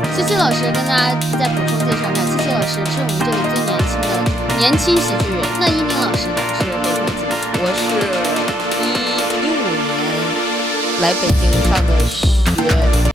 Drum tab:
CC |----------------|----------------|----------------|----------------|
HH |xxoxxxoxxxoxxxox|xxoxxxoxxxoxxxox|xxoxxxoxxxoxxxox|xxoxxxoxxxoxxxox|
CP |----------------|----------------|----------------|----------------|
SD |o---o---o---o---|o---o---o---o---|o-o-o-o-o-o-o-o-|o-o-o-o-o-o-o-o-|
BD |----------------|----------------|o---o---o---o---|o---o---o---o---|

CC |----------------|----------------|x---------------|
HH |xxoxxxoxxxoxxxox|----------------|xxoxxxoxxxoxxxox|
CP |----------------|----------------|----x-----x-x---|
SD |oooooooooooooooo|----------------|----------------|
BD |o---o---o---o---|----------------|o---o---o---o---|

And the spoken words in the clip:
七七老师跟大家再补充介绍一下，七七老师是我们这里最年轻的年轻喜剧人。那伊宁老师呢？是北漂几年？我是一一五年来北京上的学，